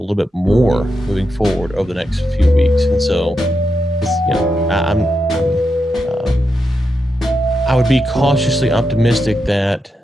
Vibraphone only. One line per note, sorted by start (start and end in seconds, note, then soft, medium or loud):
2.18 2.45 C5 medium
2.44 3.11 B4 medium
3.12 3.38 C5 medium
3.39 4.07 D5 medium
4.06 4.31 F#5 medium
4.32 4.35 C5 medium
4.37 5.04 D5 medium
5.00 5.31 E5 medium
5.34 6.24 B4 medium
7.24 8.14 E5 medium
8.19 9.15 D5 medium
9.14 9.47 C5 medium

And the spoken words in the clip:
little bit more moving forward over the next few weeks, and so it's you know I, I'm I'm uh, I would be cautiously optimistic that